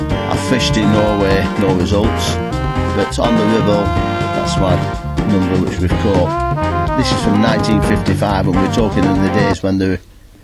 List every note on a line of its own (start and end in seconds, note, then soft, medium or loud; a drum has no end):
0.00 0.10 D2 medium
0.00 0.11 D#3 medium
0.00 0.08 D#3 medium
0.00 0.10 D#4 medium
0.00 muted clean electric guitar stroke soft
0.09 0.31 G2 loud
0.09 0.25 F3 medium
0.09 0.40 A#3 medium
0.09 0.25 A#3 medium
0.09 0.41 D4 medium
0.09 0.33 D4 medium
0.09 0.25 D4 medium
0.09 0.41 F4 medium
0.09 0.25 G4 medium
0.09 0.41 G4 medium
0.09 kick loud
0.09 closed hi-hat medium
0.09 high conga soft
0.09 low conga medium
0.14 0.35 D3 medium
0.14 0.36 D3 medium
0.34 0.45 G2 medium
0.34 0.84 D4 medium
0.34 muted clean electric guitar stroke soft
0.34 closed hi-hat soft
0.34 high conga loud
0.38 0.87 D3 medium
0.38 0.88 D3 medium
0.46 0.56 G3 medium
0.46 snare soft
0.46 closed hi-hat medium
0.58 0.70 D2 medium
0.58 0.77 F3 medium
0.58 muted clean electric guitar stroke soft
0.58 closed hi-hat medium
0.58 high conga soft
0.70 muted fingered electric bass stroke soft
0.70 muted clean electric guitar stroke soft
0.70 kick medium
0.70 high conga medium
0.82 1.03 G2 medium
0.82 1.01 D3 medium
0.82 0.95 F3 medium
0.82 0.96 F3 medium
0.82 1.07 A#3 medium
0.82 0.95 A#3 medium
0.82 1.07 D4 medium
0.82 0.95 D4 medium
0.82 0.95 F4 loud
0.82 1.08 F4 medium
0.82 1.08 G4 medium
0.82 0.95 G4 loud
0.82 open hi-hat medium
0.82 high conga medium
0.87 0.97 F3 medium
0.94 1.76 F3 medium
0.94 1.76 F4 medium
0.94 muted clean electric guitar stroke soft
0.94 snare medium
0.94 closed hi-hat medium
0.94 low conga medium
0.98 1.77 F3 medium
1.07 muted fingered electric bass stroke soft
1.07 kick medium
1.07 closed hi-hat medium
1.07 high conga soft
1.18 1.29 D2 medium
1.18 muted clean electric guitar stroke soft
1.18 snare soft
1.31 1.43 F3 medium
1.31 1.49 F3 medium
1.31 1.43 A#3 medium
1.31 1.42 D4 medium
1.31 1.42 G4 medium
1.31 kick medium
1.31 closed hi-hat medium
1.31 high conga loud
1.43 1.53 G3 medium
1.43 1.69 A#3 medium
1.43 1.69 D4 medium
1.43 1.69 F4 medium
1.43 1.69 G4 loud
1.43 muted clean electric guitar stroke medium
1.43 snare medium
1.43 closed hi-hat medium
1.55 1.70 A#3 medium
1.55 1.70 D4 loud
1.55 1.70 G4 loud
1.55 2.01 D5 medium
1.55 closed hi-hat medium
1.67 1.77 G3 medium
1.67 snare medium
1.67 high conga medium
1.79 1.88 G3 medium
1.79 muted clean electric guitar stroke soft
1.79 closed hi-hat medium
1.79 low conga medium
1.90 2.01 F2 medium
1.90 2.00 F3 medium
1.90 muted clean electric guitar stroke soft
1.90 snare soft
1.90 closed hi-hat medium
2.03 2.24 F2 loud
2.03 2.53 A#2 medium
2.03 2.55 A#2 medium
2.03 2.33 G#3 medium
2.03 2.52 A#3 medium
2.03 2.18 C4 medium
2.03 2.33 C4 medium
2.03 2.33 D#4 medium
2.03 2.18 D#4 medium
2.03 2.34 G4 medium
2.03 2.18 G#4 loud
2.03 kick loud
2.03 closed hi-hat medium
2.03 high conga soft
2.03 low conga medium
2.16 snare soft
2.27 2.38 F2 medium
2.27 muted clean electric guitar stroke soft
2.27 snare soft
2.27 closed hi-hat medium
2.27 high conga medium
2.40 2.48 F3 medium
2.51 2.62 C2 medium
2.51 2.99 C3 medium
2.51 3.00 C3 medium
2.51 2.69 D#3 medium
2.51 2.97 C4 medium
2.51 muted clean electric guitar stroke soft
2.51 closed hi-hat medium
2.51 high conga soft
2.64 muted clean electric guitar stroke soft
2.64 muted fingered electric bass stroke soft
2.64 kick medium
2.64 high conga medium
2.75 2.96 F2 loud
2.75 2.93 C3 medium
2.75 3.00 G#3 medium
2.75 2.87 C4 medium
2.75 3.01 C4 medium
2.75 2.87 D#4 medium
2.75 3.01 D#4 medium
2.75 3.01 G4 medium
2.75 2.86 G#4 medium
2.75 kick medium
2.75 open hi-hat medium
2.87 muted clean electric guitar stroke soft
2.87 snare medium
2.87 closed hi-hat medium
2.98 3.10 C3 medium
2.98 3.11 C3 medium
2.98 3.09 C4 medium
2.98 muted fingered electric bass stroke soft
2.98 closed hi-hat medium
2.98 high conga soft
3.10 3.21 C2 medium
3.10 muted clean electric guitar stroke soft
3.23 3.69 D#3 medium
3.23 3.36 C4 medium
3.23 3.68 D#4 loud
3.23 3.35 D#4 medium
3.23 3.35 G#4 medium
3.23 muted clean electric guitar stroke medium
3.23 kick medium
3.23 closed hi-hat medium
3.23 high conga loud
3.35 3.46 F3 medium
3.35 3.61 G#3 medium
3.35 3.61 C4 medium
3.35 3.61 D#4 medium
3.35 3.61 G4 medium
3.35 muted clean electric guitar stroke soft
3.35 snare medium
3.35 closed hi-hat medium
3.48 3.63 C4 medium
3.48 3.63 D#4 medium
3.48 3.63 G#4 medium
3.48 closed hi-hat medium
3.59 3.70 F3 loud
3.59 high conga medium
3.70 5.37 F3 medium
3.70 5.36 F4 loud
3.70 muted clean electric guitar stroke soft
3.70 closed hi-hat medium
3.70 low conga medium
3.74 3.82 F3 medium
3.83 3.94 D#2 loud
3.83 3.94 D#3 medium
3.83 muted clean electric guitar stroke soft
3.83 closed hi-hat soft
3.96 4.17 G2 loud
3.96 4.11 F3 medium
3.96 4.26 A#3 medium
3.96 4.11 A#3 medium
3.96 4.27 D4 medium
3.96 4.12 D4 medium
3.96 4.27 F4 medium
3.96 4.27 G4 medium
3.96 4.12 G4 medium
3.96 kick medium
3.96 closed hi-hat medium
3.96 high conga soft
3.96 low conga medium
4.20 4.30 G2 medium
4.20 muted clean electric guitar stroke soft
4.20 snare soft
4.20 closed hi-hat soft
4.20 high conga medium
4.33 4.42 G3 medium
4.33 snare soft
4.33 closed hi-hat soft
4.44 4.55 D2 medium
4.44 4.63 F3 medium
4.44 muted clean electric guitar stroke soft
4.44 closed hi-hat medium
4.44 high conga soft
4.57 muted fingered electric bass stroke soft
4.57 muted clean electric guitar stroke soft
4.57 kick medium
4.57 high conga medium
4.67 4.89 G2 medium
4.67 4.87 D3 medium
4.67 4.81 F3 loud
4.67 4.93 A#3 medium
4.67 4.81 A#3 medium
4.67 4.93 D4 medium
4.67 4.81 D4 loud
4.67 4.94 F4 medium
4.67 4.94 G4 loud
4.67 4.81 G4 loud
4.67 open hi-hat medium
4.67 high conga medium
4.82 muted clean electric guitar stroke soft
4.82 snare medium
4.82 closed hi-hat medium
4.93 muted fingered electric bass stroke soft
4.93 kick medium
4.93 snare soft
4.93 closed hi-hat medium
4.93 high conga soft
5.04 5.15 D2 medium
5.04 muted clean electric guitar stroke medium
5.17 5.29 F3 medium
5.17 5.35 F3 medium
5.17 5.29 A#3 medium
5.17 5.29 D4 medium
5.17 5.29 G4 medium
5.17 5.39 D5 medium
5.17 kick medium
5.17 snare soft
5.17 closed hi-hat medium
5.17 high conga loud
5.28 5.39 G3 loud
5.28 5.53 A#3 loud
5.28 5.54 D4 medium
5.28 5.54 F4 medium
5.28 5.54 G4 loud
5.28 muted clean electric guitar stroke soft
5.28 snare medium
5.28 closed hi-hat medium
5.41 5.56 F3 medium
5.41 5.56 A#3 medium
5.41 5.56 D4 loud
5.41 5.56 G4 loud
5.41 5.86 F5 medium
5.41 closed hi-hat medium
5.53 5.63 G3 loud
5.53 snare medium
5.53 high conga medium
5.66 5.75 G3 medium
5.66 muted clean electric guitar stroke soft
5.66 closed hi-hat medium
5.66 low conga medium
5.76 5.87 F2 medium
5.76 5.87 F3 medium
5.76 muted clean electric guitar stroke soft
5.76 closed hi-hat medium
5.89 6.10 F2 loud
5.89 6.08 D#3 loud
5.89 6.19 G#3 medium
5.89 6.04 C4 medium
5.89 6.20 C4 medium
5.89 6.20 D#4 medium
5.89 6.05 D#4 medium
5.89 6.20 G4 loud
5.89 6.05 G#4 loud
5.89 kick loud
5.89 crash loud
5.89 high conga soft
5.89 low conga medium
6.14 6.24 F2 medium
6.14 6.32 D3 medium
6.14 muted clean electric guitar stroke soft
6.14 snare medium
6.14 ride bell medium
6.14 high conga loud
6.25 6.54 F4 loud
6.25 snare soft
6.37 6.47 C2 loud
6.37 muted clean electric guitar stroke soft
6.37 ride bell medium
6.37 high conga soft
6.49 muted fingered electric bass stroke soft
6.49 muted clean electric guitar stroke soft
6.49 high conga medium
6.56 6.70 D#4 medium
6.61 6.82 F2 loud
6.61 6.87 G#3 medium
6.61 6.74 C4 medium
6.61 6.87 C4 medium
6.61 6.73 D#4 loud
6.61 6.87 D#4 medium
6.61 6.87 G4 loud
6.61 6.72 G#4 medium
6.61 snare soft
6.61 ride bell medium
6.71 6.86 F4 medium
6.71 muted clean electric guitar stroke soft
6.75 6.92 D#3 medium
6.87 7.05 D#4 loud
6.87 kick medium
6.87 ride bell medium
6.87 high conga soft
6.98 7.08 C2 medium
6.98 muted clean electric guitar stroke medium
7.03 7.22 C4 medium
7.10 7.22 C4 medium
7.10 7.22 D#4 medium
7.10 7.21 G#4 medium
7.10 muted fingered electric bass stroke soft
7.10 snare medium
7.10 ride bell soft
7.10 high conga loud
7.20 7.32 F3 medium
7.20 7.47 G#3 medium
7.20 7.37 A#3 medium
7.20 7.47 C4 medium
7.20 7.48 D#4 medium
7.20 7.48 G4 loud
7.20 muted clean electric guitar stroke soft
7.20 snare soft
7.20 ride bell medium
7.34 7.48 C4 medium
7.34 7.54 C4 medium
7.34 7.49 D#4 medium
7.34 7.49 G#4 loud
7.34 ride bell soft
7.46 7.56 F3 medium
7.46 snare medium
7.46 high conga medium
7.53 7.98 G#3 loud
7.59 7.68 D#3 medium
7.59 muted clean electric guitar stroke soft
7.59 ride bell medium
7.59 low conga medium
7.70 7.80 D2 loud
7.70 7.80 D3 medium
7.70 muted clean electric guitar stroke soft
7.70 ride bell medium
7.82 8.03 G2 loud
7.82 7.97 F3 medium
7.82 8.00 F3 loud
7.82 7.97 A#3 medium
7.82 8.12 A#3 medium
7.82 7.97 D4 medium
7.82 8.13 D4 medium
7.82 8.13 F4 medium
7.82 7.97 G4 medium
7.82 8.13 G4 medium
7.82 kick loud
7.82 ride bell medium
7.82 high conga soft
7.82 low conga loud
7.95 kick medium
8.06 8.17 G2 medium
8.06 8.25 D3 medium
8.06 muted clean electric guitar stroke soft
8.06 snare medium
8.06 ride bell medium
8.06 high conga loud
8.18 snare soft
8.18 ride bell medium
8.29 8.40 D2 loud
8.29 muted clean electric guitar stroke medium
8.29 ride bell medium
8.29 high conga soft
8.42 muted clean electric guitar stroke soft
8.42 muted fingered electric bass stroke soft
8.42 high conga medium
8.53 8.75 G2 loud
8.53 8.66 F3 medium
8.53 8.65 A#3 medium
8.53 8.79 A#3 medium
8.53 8.71 C4 loud
8.53 8.65 D4 medium
8.53 8.80 D4 medium
8.53 8.80 F4 medium
8.53 8.65 G4 loud
8.53 8.80 G4 medium
8.53 kick medium
8.53 open hi-hat medium
8.66 8.84 D#3 medium
8.66 8.82 A#3 loud
8.66 muted clean electric guitar stroke soft
8.66 ride bell medium
8.78 8.95 G3 medium
8.78 muted fingered electric bass stroke soft
8.78 kick medium
8.78 ride bell medium
8.78 high conga soft
8.89 9.01 D2 medium
8.89 muted clean electric guitar stroke soft
8.89 snare soft
8.94 9.03 C4 medium
9.01 9.20 D3 loud
9.01 9.14 F3 medium
9.01 9.14 A#3 medium
9.01 9.14 D4 medium
9.01 9.13 G4 medium
9.01 snare medium
9.01 ride bell medium
9.01 high conga loud
9.05 9.15 A#3 medium
9.14 9.25 G3 medium
9.14 9.31 G3 medium
9.14 9.39 A#3 medium
9.14 9.40 D4 medium
9.14 9.40 F4 medium
9.14 9.40 G4 medium
9.14 muted clean electric guitar stroke medium
9.14 kick medium
9.14 snare soft
9.14 ride bell medium
9.26 9.41 F3 medium
9.26 9.41 A#3 medium
9.26 9.43 C4 loud
9.26 9.41 D4 medium
9.26 9.42 G4 medium
9.26 ride bell medium
9.38 9.49 G3 loud
9.38 9.54 A#3 loud
9.38 snare medium
9.38 high conga loud